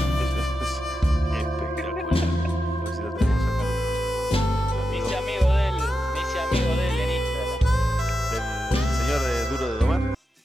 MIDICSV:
0, 0, Header, 1, 7, 480
1, 0, Start_track
1, 0, Key_signature, 0, "minor"
1, 0, Tempo, 731707
1, 2110, Time_signature, 12, 3, 24, 8
1, 6656, End_track
2, 0, Start_track
2, 0, Title_t, "Harmonica"
2, 0, Program_c, 0, 22
2, 0, Note_on_c, 0, 74, 90
2, 1126, Note_off_c, 0, 74, 0
2, 2084, Note_on_c, 0, 71, 54
2, 2135, Note_on_c, 0, 72, 80
2, 2145, Note_off_c, 0, 71, 0
2, 2375, Note_on_c, 0, 71, 90
2, 2385, Note_off_c, 0, 72, 0
2, 2858, Note_on_c, 0, 69, 77
2, 2868, Note_off_c, 0, 71, 0
2, 3097, Note_on_c, 0, 71, 73
2, 3107, Note_off_c, 0, 69, 0
2, 3577, Note_on_c, 0, 69, 84
2, 3586, Note_off_c, 0, 71, 0
2, 3804, Note_off_c, 0, 69, 0
2, 3807, Note_on_c, 0, 72, 79
2, 4023, Note_off_c, 0, 72, 0
2, 4036, Note_on_c, 0, 72, 82
2, 4291, Note_on_c, 0, 71, 81
2, 4301, Note_off_c, 0, 72, 0
2, 4521, Note_off_c, 0, 71, 0
2, 4524, Note_on_c, 0, 71, 88
2, 4971, Note_off_c, 0, 71, 0
2, 5013, Note_on_c, 0, 72, 96
2, 5251, Note_on_c, 0, 76, 92
2, 5261, Note_off_c, 0, 72, 0
2, 5501, Note_on_c, 0, 79, 93
2, 5511, Note_off_c, 0, 76, 0
2, 5726, Note_off_c, 0, 79, 0
2, 5740, Note_on_c, 0, 76, 82
2, 6418, Note_off_c, 0, 76, 0
2, 6656, End_track
3, 0, Start_track
3, 0, Title_t, "Tonewheel organ"
3, 0, Program_c, 1, 16
3, 0, Note_on_c, 1, 64, 66
3, 0, Note_on_c, 1, 65, 60
3, 0, Note_on_c, 1, 72, 59
3, 2080, Note_off_c, 1, 64, 0
3, 2083, Note_off_c, 1, 65, 0
3, 2083, Note_off_c, 1, 72, 0
3, 2110, Note_on_c, 1, 60, 63
3, 2112, Note_on_c, 1, 69, 66
3, 2114, Note_on_c, 1, 67, 65
3, 4964, Note_off_c, 1, 60, 0
3, 4965, Note_off_c, 1, 69, 0
3, 4967, Note_off_c, 1, 67, 0
3, 4983, Note_on_c, 1, 72, 60
3, 4985, Note_on_c, 1, 68, 54
3, 4987, Note_on_c, 1, 61, 61
3, 5226, Note_on_c, 1, 71, 56
3, 5227, Note_off_c, 1, 72, 0
3, 5228, Note_off_c, 1, 68, 0
3, 5229, Note_off_c, 1, 61, 0
3, 5233, Note_on_c, 1, 67, 52
3, 5236, Note_on_c, 1, 72, 57
3, 6656, Note_off_c, 1, 67, 0
3, 6656, Note_off_c, 1, 71, 0
3, 6656, Note_off_c, 1, 72, 0
3, 6656, End_track
4, 0, Start_track
4, 0, Title_t, "Clean electric guitar"
4, 0, Program_c, 2, 27
4, 0, Note_on_c, 2, 50, 54
4, 0, Note_on_c, 2, 53, 59
4, 0, Note_on_c, 2, 60, 61
4, 0, Note_on_c, 2, 64, 58
4, 86, Note_off_c, 2, 64, 0
4, 90, Note_off_c, 2, 60, 0
4, 92, Note_off_c, 2, 53, 0
4, 95, Note_off_c, 2, 50, 0
4, 1386, Note_on_c, 2, 64, 70
4, 1391, Note_on_c, 2, 60, 72
4, 1394, Note_on_c, 2, 53, 59
4, 1399, Note_on_c, 2, 50, 58
4, 1532, Note_off_c, 2, 64, 0
4, 1534, Note_off_c, 2, 60, 0
4, 1536, Note_off_c, 2, 53, 0
4, 1538, Note_off_c, 2, 50, 0
4, 2104, Note_on_c, 2, 57, 62
4, 2108, Note_on_c, 2, 60, 66
4, 2114, Note_on_c, 2, 67, 67
4, 2118, Note_on_c, 2, 71, 66
4, 2251, Note_off_c, 2, 57, 0
4, 2253, Note_off_c, 2, 60, 0
4, 2256, Note_off_c, 2, 67, 0
4, 2258, Note_off_c, 2, 71, 0
4, 2827, Note_on_c, 2, 71, 57
4, 2833, Note_on_c, 2, 67, 49
4, 2837, Note_on_c, 2, 60, 52
4, 2838, Note_on_c, 2, 57, 50
4, 2973, Note_off_c, 2, 71, 0
4, 2976, Note_off_c, 2, 67, 0
4, 2978, Note_off_c, 2, 60, 0
4, 2979, Note_off_c, 2, 57, 0
4, 4274, Note_on_c, 2, 71, 64
4, 4281, Note_on_c, 2, 67, 60
4, 4286, Note_on_c, 2, 60, 60
4, 4290, Note_on_c, 2, 57, 55
4, 4417, Note_off_c, 2, 71, 0
4, 4420, Note_off_c, 2, 67, 0
4, 4422, Note_off_c, 2, 60, 0
4, 4425, Note_off_c, 2, 57, 0
4, 5715, Note_on_c, 2, 71, 65
4, 5722, Note_on_c, 2, 67, 57
4, 5726, Note_on_c, 2, 60, 54
4, 5733, Note_on_c, 2, 57, 45
4, 5856, Note_off_c, 2, 71, 0
4, 5860, Note_off_c, 2, 67, 0
4, 5862, Note_off_c, 2, 60, 0
4, 5865, Note_off_c, 2, 57, 0
4, 6656, End_track
5, 0, Start_track
5, 0, Title_t, "Clean electric guitar"
5, 0, Program_c, 3, 27
5, 6437, Note_on_c, 3, 60, 80
5, 6656, Note_off_c, 3, 60, 0
5, 6656, End_track
6, 0, Start_track
6, 0, Title_t, "Fingered electric bass"
6, 0, Program_c, 4, 33
6, 0, Note_on_c, 4, 36, 77
6, 645, Note_off_c, 4, 36, 0
6, 673, Note_on_c, 4, 38, 66
6, 1370, Note_off_c, 4, 38, 0
6, 1387, Note_on_c, 4, 40, 82
6, 2087, Note_off_c, 4, 40, 0
6, 2111, Note_on_c, 4, 33, 77
6, 2810, Note_off_c, 4, 33, 0
6, 2832, Note_on_c, 4, 31, 76
6, 3530, Note_off_c, 4, 31, 0
6, 3554, Note_on_c, 4, 36, 73
6, 4251, Note_off_c, 4, 36, 0
6, 4279, Note_on_c, 4, 35, 87
6, 4974, Note_off_c, 4, 35, 0
6, 4995, Note_on_c, 4, 33, 79
6, 5691, Note_off_c, 4, 33, 0
6, 5712, Note_on_c, 4, 36, 77
6, 6409, Note_off_c, 4, 36, 0
6, 6437, Note_on_c, 4, 43, 68
6, 6656, Note_off_c, 4, 43, 0
6, 6656, End_track
7, 0, Start_track
7, 0, Title_t, "Drums"
7, 199, Note_on_c, 9, 42, 53
7, 264, Note_off_c, 9, 42, 0
7, 437, Note_on_c, 9, 42, 54
7, 503, Note_off_c, 9, 42, 0
7, 673, Note_on_c, 9, 36, 87
7, 679, Note_on_c, 9, 42, 68
7, 738, Note_off_c, 9, 36, 0
7, 744, Note_off_c, 9, 42, 0
7, 914, Note_on_c, 9, 42, 52
7, 980, Note_off_c, 9, 42, 0
7, 1157, Note_on_c, 9, 42, 52
7, 1223, Note_off_c, 9, 42, 0
7, 1394, Note_on_c, 9, 42, 64
7, 1411, Note_on_c, 9, 38, 89
7, 1459, Note_off_c, 9, 42, 0
7, 1476, Note_off_c, 9, 38, 0
7, 1632, Note_on_c, 9, 42, 47
7, 1698, Note_off_c, 9, 42, 0
7, 1873, Note_on_c, 9, 42, 54
7, 1939, Note_off_c, 9, 42, 0
7, 2109, Note_on_c, 9, 42, 72
7, 2110, Note_on_c, 9, 36, 102
7, 2175, Note_off_c, 9, 42, 0
7, 2176, Note_off_c, 9, 36, 0
7, 2352, Note_on_c, 9, 42, 47
7, 2418, Note_off_c, 9, 42, 0
7, 2586, Note_on_c, 9, 42, 51
7, 2651, Note_off_c, 9, 42, 0
7, 2826, Note_on_c, 9, 42, 78
7, 2843, Note_on_c, 9, 38, 93
7, 2891, Note_off_c, 9, 42, 0
7, 2908, Note_off_c, 9, 38, 0
7, 3070, Note_on_c, 9, 42, 51
7, 3135, Note_off_c, 9, 42, 0
7, 3307, Note_on_c, 9, 42, 55
7, 3324, Note_on_c, 9, 38, 28
7, 3373, Note_off_c, 9, 42, 0
7, 3390, Note_off_c, 9, 38, 0
7, 3550, Note_on_c, 9, 42, 65
7, 3551, Note_on_c, 9, 36, 92
7, 3616, Note_off_c, 9, 42, 0
7, 3617, Note_off_c, 9, 36, 0
7, 3793, Note_on_c, 9, 42, 58
7, 3858, Note_off_c, 9, 42, 0
7, 4034, Note_on_c, 9, 42, 57
7, 4100, Note_off_c, 9, 42, 0
7, 4273, Note_on_c, 9, 42, 70
7, 4290, Note_on_c, 9, 38, 97
7, 4339, Note_off_c, 9, 42, 0
7, 4356, Note_off_c, 9, 38, 0
7, 4515, Note_on_c, 9, 42, 50
7, 4581, Note_off_c, 9, 42, 0
7, 4756, Note_on_c, 9, 42, 55
7, 4822, Note_off_c, 9, 42, 0
7, 4992, Note_on_c, 9, 42, 68
7, 4994, Note_on_c, 9, 36, 100
7, 5058, Note_off_c, 9, 42, 0
7, 5060, Note_off_c, 9, 36, 0
7, 5238, Note_on_c, 9, 42, 48
7, 5303, Note_off_c, 9, 42, 0
7, 5473, Note_on_c, 9, 42, 49
7, 5539, Note_off_c, 9, 42, 0
7, 5714, Note_on_c, 9, 42, 74
7, 5732, Note_on_c, 9, 38, 94
7, 5780, Note_off_c, 9, 42, 0
7, 5797, Note_off_c, 9, 38, 0
7, 5954, Note_on_c, 9, 42, 52
7, 6020, Note_off_c, 9, 42, 0
7, 6194, Note_on_c, 9, 42, 46
7, 6259, Note_off_c, 9, 42, 0
7, 6435, Note_on_c, 9, 36, 90
7, 6436, Note_on_c, 9, 42, 63
7, 6500, Note_off_c, 9, 36, 0
7, 6502, Note_off_c, 9, 42, 0
7, 6656, End_track
0, 0, End_of_file